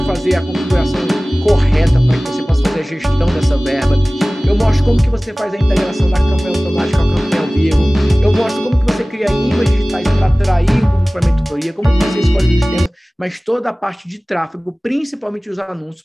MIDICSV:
0, 0, Header, 1, 5, 480
1, 0, Start_track
1, 0, Tempo, 779221
1, 1152, Time_signature, 4, 2, 24, 8
1, 7920, End_track
2, 0, Start_track
2, 0, Title_t, "Tonewheel organ"
2, 0, Program_c, 0, 16
2, 0, Note_on_c, 0, 59, 92
2, 0, Note_on_c, 0, 61, 77
2, 0, Note_on_c, 0, 62, 84
2, 0, Note_on_c, 0, 66, 97
2, 1490, Note_off_c, 0, 59, 0
2, 1498, Note_off_c, 0, 61, 0
2, 1506, Note_off_c, 0, 62, 0
2, 1514, Note_off_c, 0, 66, 0
2, 1524, Note_on_c, 0, 59, 70
2, 1532, Note_on_c, 0, 61, 63
2, 1539, Note_on_c, 0, 62, 66
2, 1549, Note_on_c, 0, 68, 71
2, 1638, Note_off_c, 0, 59, 0
2, 1642, Note_off_c, 0, 61, 0
2, 1646, Note_off_c, 0, 62, 0
2, 1650, Note_off_c, 0, 68, 0
2, 1847, Note_on_c, 0, 59, 86
2, 1865, Note_on_c, 0, 61, 78
2, 1878, Note_on_c, 0, 62, 80
2, 1895, Note_on_c, 0, 66, 89
2, 3048, Note_off_c, 0, 59, 0
2, 3057, Note_off_c, 0, 61, 0
2, 3064, Note_off_c, 0, 62, 0
2, 3072, Note_off_c, 0, 66, 0
2, 3440, Note_on_c, 0, 57, 90
2, 3448, Note_on_c, 0, 61, 84
2, 3457, Note_on_c, 0, 66, 85
2, 3465, Note_on_c, 0, 68, 100
2, 3759, Note_off_c, 0, 57, 0
2, 3765, Note_off_c, 0, 61, 0
2, 3766, Note_on_c, 0, 57, 91
2, 3769, Note_off_c, 0, 66, 0
2, 3774, Note_off_c, 0, 68, 0
2, 3783, Note_on_c, 0, 61, 90
2, 3799, Note_on_c, 0, 66, 86
2, 3815, Note_on_c, 0, 68, 101
2, 5328, Note_off_c, 0, 57, 0
2, 5336, Note_off_c, 0, 61, 0
2, 5344, Note_off_c, 0, 66, 0
2, 5352, Note_off_c, 0, 68, 0
2, 5685, Note_on_c, 0, 57, 83
2, 5703, Note_on_c, 0, 61, 77
2, 5719, Note_on_c, 0, 66, 80
2, 5735, Note_on_c, 0, 68, 94
2, 6293, Note_off_c, 0, 57, 0
2, 6302, Note_off_c, 0, 61, 0
2, 6310, Note_off_c, 0, 66, 0
2, 6318, Note_off_c, 0, 68, 0
2, 7286, Note_on_c, 0, 54, 97
2, 7295, Note_on_c, 0, 58, 82
2, 7302, Note_on_c, 0, 63, 83
2, 7310, Note_on_c, 0, 65, 99
2, 7601, Note_off_c, 0, 54, 0
2, 7608, Note_on_c, 0, 54, 96
2, 7609, Note_off_c, 0, 58, 0
2, 7612, Note_off_c, 0, 63, 0
2, 7616, Note_off_c, 0, 65, 0
2, 7624, Note_on_c, 0, 58, 85
2, 7639, Note_on_c, 0, 63, 87
2, 7656, Note_on_c, 0, 65, 111
2, 7920, Note_off_c, 0, 54, 0
2, 7920, Note_off_c, 0, 58, 0
2, 7920, Note_off_c, 0, 63, 0
2, 7920, Note_off_c, 0, 65, 0
2, 7920, End_track
3, 0, Start_track
3, 0, Title_t, "Upright bass"
3, 0, Program_c, 1, 32
3, 0, Note_on_c, 1, 30, 76
3, 81, Note_off_c, 1, 30, 0
3, 435, Note_on_c, 1, 30, 82
3, 559, Note_off_c, 1, 30, 0
3, 918, Note_on_c, 1, 30, 82
3, 1132, Note_off_c, 1, 30, 0
3, 1155, Note_on_c, 1, 35, 94
3, 1280, Note_off_c, 1, 35, 0
3, 1875, Note_on_c, 1, 30, 75
3, 2000, Note_off_c, 1, 30, 0
3, 2355, Note_on_c, 1, 30, 84
3, 2480, Note_off_c, 1, 30, 0
3, 2836, Note_on_c, 1, 30, 88
3, 3051, Note_off_c, 1, 30, 0
3, 3075, Note_on_c, 1, 42, 98
3, 3200, Note_off_c, 1, 42, 0
3, 3796, Note_on_c, 1, 37, 79
3, 3920, Note_off_c, 1, 37, 0
3, 4274, Note_on_c, 1, 30, 85
3, 4399, Note_off_c, 1, 30, 0
3, 4758, Note_on_c, 1, 37, 86
3, 4972, Note_off_c, 1, 37, 0
3, 4994, Note_on_c, 1, 42, 98
3, 5119, Note_off_c, 1, 42, 0
3, 5718, Note_on_c, 1, 37, 81
3, 5841, Note_off_c, 1, 37, 0
3, 6197, Note_on_c, 1, 30, 92
3, 6580, Note_on_c, 1, 37, 89
3, 6589, Note_off_c, 1, 30, 0
3, 6663, Note_off_c, 1, 37, 0
3, 6675, Note_on_c, 1, 42, 82
3, 6800, Note_off_c, 1, 42, 0
3, 6914, Note_on_c, 1, 39, 104
3, 7039, Note_off_c, 1, 39, 0
3, 7635, Note_on_c, 1, 34, 80
3, 7759, Note_off_c, 1, 34, 0
3, 7920, End_track
4, 0, Start_track
4, 0, Title_t, "Tabla"
4, 94, Note_on_c, 9, 60, 31
4, 155, Note_off_c, 9, 60, 0
4, 189, Note_on_c, 9, 60, 46
4, 190, Note_on_c, 9, 64, 64
4, 250, Note_off_c, 9, 60, 0
4, 252, Note_off_c, 9, 64, 0
4, 335, Note_on_c, 9, 60, 32
4, 396, Note_off_c, 9, 60, 0
4, 436, Note_on_c, 9, 60, 83
4, 498, Note_off_c, 9, 60, 0
4, 578, Note_on_c, 9, 60, 38
4, 640, Note_off_c, 9, 60, 0
4, 669, Note_on_c, 9, 60, 46
4, 730, Note_off_c, 9, 60, 0
4, 812, Note_on_c, 9, 64, 71
4, 874, Note_off_c, 9, 64, 0
4, 915, Note_on_c, 9, 60, 92
4, 977, Note_off_c, 9, 60, 0
4, 1055, Note_on_c, 9, 60, 35
4, 1117, Note_off_c, 9, 60, 0
4, 1152, Note_on_c, 9, 60, 43
4, 1214, Note_off_c, 9, 60, 0
4, 1387, Note_on_c, 9, 60, 81
4, 1449, Note_off_c, 9, 60, 0
4, 1537, Note_on_c, 9, 60, 36
4, 1598, Note_off_c, 9, 60, 0
4, 1635, Note_on_c, 9, 60, 45
4, 1697, Note_off_c, 9, 60, 0
4, 1778, Note_on_c, 9, 60, 29
4, 1840, Note_off_c, 9, 60, 0
4, 1875, Note_on_c, 9, 60, 87
4, 1937, Note_off_c, 9, 60, 0
4, 2013, Note_on_c, 9, 60, 33
4, 2016, Note_on_c, 9, 64, 53
4, 2075, Note_off_c, 9, 60, 0
4, 2078, Note_off_c, 9, 64, 0
4, 2114, Note_on_c, 9, 60, 52
4, 2175, Note_off_c, 9, 60, 0
4, 2255, Note_on_c, 9, 60, 36
4, 2317, Note_off_c, 9, 60, 0
4, 2352, Note_on_c, 9, 60, 82
4, 2414, Note_off_c, 9, 60, 0
4, 2494, Note_on_c, 9, 60, 34
4, 2556, Note_off_c, 9, 60, 0
4, 2599, Note_on_c, 9, 60, 50
4, 2660, Note_off_c, 9, 60, 0
4, 2832, Note_on_c, 9, 64, 61
4, 2835, Note_on_c, 9, 60, 82
4, 2893, Note_off_c, 9, 64, 0
4, 2896, Note_off_c, 9, 60, 0
4, 2974, Note_on_c, 9, 60, 33
4, 3036, Note_off_c, 9, 60, 0
4, 3070, Note_on_c, 9, 60, 44
4, 3132, Note_off_c, 9, 60, 0
4, 3306, Note_on_c, 9, 60, 87
4, 3367, Note_off_c, 9, 60, 0
4, 3455, Note_on_c, 9, 60, 36
4, 3516, Note_off_c, 9, 60, 0
4, 3548, Note_on_c, 9, 60, 46
4, 3610, Note_off_c, 9, 60, 0
4, 3698, Note_on_c, 9, 60, 28
4, 3760, Note_off_c, 9, 60, 0
4, 3784, Note_on_c, 9, 60, 85
4, 3846, Note_off_c, 9, 60, 0
4, 3932, Note_on_c, 9, 60, 35
4, 3994, Note_off_c, 9, 60, 0
4, 4029, Note_on_c, 9, 60, 44
4, 4031, Note_on_c, 9, 64, 71
4, 4091, Note_off_c, 9, 60, 0
4, 4092, Note_off_c, 9, 64, 0
4, 4171, Note_on_c, 9, 60, 30
4, 4233, Note_off_c, 9, 60, 0
4, 4272, Note_on_c, 9, 60, 82
4, 4333, Note_off_c, 9, 60, 0
4, 4410, Note_on_c, 9, 60, 39
4, 4472, Note_off_c, 9, 60, 0
4, 4509, Note_on_c, 9, 60, 46
4, 4571, Note_off_c, 9, 60, 0
4, 4657, Note_on_c, 9, 64, 81
4, 4718, Note_off_c, 9, 64, 0
4, 4753, Note_on_c, 9, 60, 77
4, 4815, Note_off_c, 9, 60, 0
4, 4897, Note_on_c, 9, 60, 36
4, 4958, Note_off_c, 9, 60, 0
4, 4990, Note_on_c, 9, 60, 46
4, 5051, Note_off_c, 9, 60, 0
4, 5134, Note_on_c, 9, 60, 36
4, 5196, Note_off_c, 9, 60, 0
4, 5227, Note_on_c, 9, 60, 90
4, 5288, Note_off_c, 9, 60, 0
4, 5374, Note_on_c, 9, 60, 37
4, 5435, Note_off_c, 9, 60, 0
4, 5471, Note_on_c, 9, 60, 46
4, 5532, Note_off_c, 9, 60, 0
4, 5613, Note_on_c, 9, 60, 32
4, 5674, Note_off_c, 9, 60, 0
4, 5711, Note_on_c, 9, 60, 89
4, 5773, Note_off_c, 9, 60, 0
4, 5852, Note_on_c, 9, 64, 52
4, 5854, Note_on_c, 9, 60, 31
4, 5913, Note_off_c, 9, 64, 0
4, 5915, Note_off_c, 9, 60, 0
4, 5948, Note_on_c, 9, 60, 49
4, 6010, Note_off_c, 9, 60, 0
4, 6096, Note_on_c, 9, 60, 35
4, 6158, Note_off_c, 9, 60, 0
4, 6195, Note_on_c, 9, 60, 84
4, 6257, Note_off_c, 9, 60, 0
4, 6332, Note_on_c, 9, 60, 34
4, 6394, Note_off_c, 9, 60, 0
4, 6436, Note_on_c, 9, 60, 51
4, 6497, Note_off_c, 9, 60, 0
4, 6574, Note_on_c, 9, 60, 36
4, 6635, Note_off_c, 9, 60, 0
4, 6672, Note_on_c, 9, 60, 79
4, 6673, Note_on_c, 9, 64, 59
4, 6734, Note_off_c, 9, 60, 0
4, 6735, Note_off_c, 9, 64, 0
4, 6810, Note_on_c, 9, 60, 35
4, 6871, Note_off_c, 9, 60, 0
4, 6917, Note_on_c, 9, 60, 63
4, 6978, Note_off_c, 9, 60, 0
4, 7058, Note_on_c, 9, 60, 38
4, 7119, Note_off_c, 9, 60, 0
4, 7302, Note_on_c, 9, 60, 82
4, 7363, Note_off_c, 9, 60, 0
4, 7393, Note_on_c, 9, 60, 69
4, 7455, Note_off_c, 9, 60, 0
4, 7540, Note_on_c, 9, 60, 31
4, 7602, Note_off_c, 9, 60, 0
4, 7774, Note_on_c, 9, 60, 78
4, 7836, Note_off_c, 9, 60, 0
4, 7875, Note_on_c, 9, 60, 68
4, 7879, Note_on_c, 9, 64, 92
4, 7920, Note_off_c, 9, 60, 0
4, 7920, Note_off_c, 9, 64, 0
4, 7920, End_track
5, 0, Start_track
5, 0, Title_t, "Drums"
5, 95, Note_on_c, 9, 42, 42
5, 156, Note_off_c, 9, 42, 0
5, 191, Note_on_c, 9, 42, 78
5, 252, Note_off_c, 9, 42, 0
5, 338, Note_on_c, 9, 38, 43
5, 400, Note_off_c, 9, 38, 0
5, 432, Note_on_c, 9, 36, 83
5, 432, Note_on_c, 9, 42, 59
5, 494, Note_off_c, 9, 36, 0
5, 494, Note_off_c, 9, 42, 0
5, 580, Note_on_c, 9, 38, 39
5, 642, Note_off_c, 9, 38, 0
5, 673, Note_on_c, 9, 42, 86
5, 676, Note_on_c, 9, 38, 106
5, 735, Note_off_c, 9, 42, 0
5, 738, Note_off_c, 9, 38, 0
5, 914, Note_on_c, 9, 42, 60
5, 975, Note_off_c, 9, 42, 0
5, 1061, Note_on_c, 9, 38, 39
5, 1122, Note_off_c, 9, 38, 0
5, 1151, Note_on_c, 9, 42, 84
5, 1152, Note_on_c, 9, 36, 98
5, 1213, Note_off_c, 9, 36, 0
5, 1213, Note_off_c, 9, 42, 0
5, 1298, Note_on_c, 9, 38, 36
5, 1360, Note_off_c, 9, 38, 0
5, 1391, Note_on_c, 9, 42, 63
5, 1452, Note_off_c, 9, 42, 0
5, 1535, Note_on_c, 9, 36, 95
5, 1596, Note_off_c, 9, 36, 0
5, 1631, Note_on_c, 9, 42, 86
5, 1634, Note_on_c, 9, 38, 113
5, 1693, Note_off_c, 9, 42, 0
5, 1696, Note_off_c, 9, 38, 0
5, 1872, Note_on_c, 9, 42, 63
5, 1934, Note_off_c, 9, 42, 0
5, 2019, Note_on_c, 9, 38, 45
5, 2081, Note_off_c, 9, 38, 0
5, 2112, Note_on_c, 9, 36, 101
5, 2113, Note_on_c, 9, 42, 79
5, 2173, Note_off_c, 9, 36, 0
5, 2174, Note_off_c, 9, 42, 0
5, 2256, Note_on_c, 9, 42, 40
5, 2318, Note_off_c, 9, 42, 0
5, 2352, Note_on_c, 9, 42, 59
5, 2414, Note_off_c, 9, 42, 0
5, 2497, Note_on_c, 9, 42, 41
5, 2558, Note_off_c, 9, 42, 0
5, 2592, Note_on_c, 9, 42, 86
5, 2596, Note_on_c, 9, 38, 115
5, 2654, Note_off_c, 9, 42, 0
5, 2657, Note_off_c, 9, 38, 0
5, 2735, Note_on_c, 9, 36, 93
5, 2797, Note_off_c, 9, 36, 0
5, 2834, Note_on_c, 9, 42, 62
5, 2896, Note_off_c, 9, 42, 0
5, 3072, Note_on_c, 9, 36, 100
5, 3073, Note_on_c, 9, 42, 77
5, 3133, Note_off_c, 9, 36, 0
5, 3134, Note_off_c, 9, 42, 0
5, 3216, Note_on_c, 9, 42, 41
5, 3277, Note_off_c, 9, 42, 0
5, 3311, Note_on_c, 9, 42, 60
5, 3373, Note_off_c, 9, 42, 0
5, 3454, Note_on_c, 9, 36, 99
5, 3516, Note_off_c, 9, 36, 0
5, 3551, Note_on_c, 9, 42, 88
5, 3554, Note_on_c, 9, 38, 114
5, 3613, Note_off_c, 9, 42, 0
5, 3616, Note_off_c, 9, 38, 0
5, 3694, Note_on_c, 9, 36, 92
5, 3755, Note_off_c, 9, 36, 0
5, 3791, Note_on_c, 9, 42, 63
5, 3852, Note_off_c, 9, 42, 0
5, 3934, Note_on_c, 9, 42, 40
5, 3995, Note_off_c, 9, 42, 0
5, 4030, Note_on_c, 9, 42, 80
5, 4092, Note_off_c, 9, 42, 0
5, 4177, Note_on_c, 9, 38, 41
5, 4238, Note_off_c, 9, 38, 0
5, 4270, Note_on_c, 9, 36, 92
5, 4270, Note_on_c, 9, 42, 66
5, 4332, Note_off_c, 9, 36, 0
5, 4332, Note_off_c, 9, 42, 0
5, 4416, Note_on_c, 9, 38, 43
5, 4478, Note_off_c, 9, 38, 0
5, 4509, Note_on_c, 9, 42, 82
5, 4512, Note_on_c, 9, 38, 110
5, 4570, Note_off_c, 9, 42, 0
5, 4573, Note_off_c, 9, 38, 0
5, 4751, Note_on_c, 9, 42, 61
5, 4813, Note_off_c, 9, 42, 0
5, 4897, Note_on_c, 9, 38, 39
5, 4959, Note_off_c, 9, 38, 0
5, 4989, Note_on_c, 9, 42, 84
5, 4991, Note_on_c, 9, 36, 109
5, 5051, Note_off_c, 9, 42, 0
5, 5052, Note_off_c, 9, 36, 0
5, 5138, Note_on_c, 9, 38, 38
5, 5199, Note_off_c, 9, 38, 0
5, 5231, Note_on_c, 9, 42, 65
5, 5292, Note_off_c, 9, 42, 0
5, 5374, Note_on_c, 9, 36, 97
5, 5436, Note_off_c, 9, 36, 0
5, 5471, Note_on_c, 9, 42, 82
5, 5474, Note_on_c, 9, 38, 113
5, 5533, Note_off_c, 9, 42, 0
5, 5536, Note_off_c, 9, 38, 0
5, 5712, Note_on_c, 9, 42, 65
5, 5774, Note_off_c, 9, 42, 0
5, 5859, Note_on_c, 9, 38, 48
5, 5921, Note_off_c, 9, 38, 0
5, 5951, Note_on_c, 9, 42, 82
5, 5952, Note_on_c, 9, 36, 110
5, 6013, Note_off_c, 9, 36, 0
5, 6013, Note_off_c, 9, 42, 0
5, 6096, Note_on_c, 9, 42, 44
5, 6157, Note_off_c, 9, 42, 0
5, 6191, Note_on_c, 9, 42, 71
5, 6194, Note_on_c, 9, 38, 100
5, 6253, Note_off_c, 9, 42, 0
5, 6256, Note_off_c, 9, 38, 0
5, 6335, Note_on_c, 9, 36, 83
5, 6397, Note_off_c, 9, 36, 0
5, 6433, Note_on_c, 9, 42, 58
5, 6495, Note_off_c, 9, 42, 0
5, 6577, Note_on_c, 9, 42, 77
5, 6580, Note_on_c, 9, 38, 106
5, 6638, Note_off_c, 9, 42, 0
5, 6641, Note_off_c, 9, 38, 0
5, 6673, Note_on_c, 9, 36, 77
5, 6734, Note_off_c, 9, 36, 0
5, 6816, Note_on_c, 9, 42, 61
5, 6878, Note_off_c, 9, 42, 0
5, 6913, Note_on_c, 9, 36, 108
5, 6913, Note_on_c, 9, 42, 88
5, 6974, Note_off_c, 9, 36, 0
5, 6974, Note_off_c, 9, 42, 0
5, 7058, Note_on_c, 9, 42, 44
5, 7120, Note_off_c, 9, 42, 0
5, 7155, Note_on_c, 9, 42, 71
5, 7217, Note_off_c, 9, 42, 0
5, 7297, Note_on_c, 9, 36, 105
5, 7358, Note_off_c, 9, 36, 0
5, 7396, Note_on_c, 9, 42, 96
5, 7399, Note_on_c, 9, 38, 117
5, 7457, Note_off_c, 9, 42, 0
5, 7460, Note_off_c, 9, 38, 0
5, 7537, Note_on_c, 9, 36, 91
5, 7598, Note_off_c, 9, 36, 0
5, 7635, Note_on_c, 9, 42, 64
5, 7697, Note_off_c, 9, 42, 0
5, 7776, Note_on_c, 9, 42, 42
5, 7838, Note_off_c, 9, 42, 0
5, 7874, Note_on_c, 9, 42, 86
5, 7920, Note_off_c, 9, 42, 0
5, 7920, End_track
0, 0, End_of_file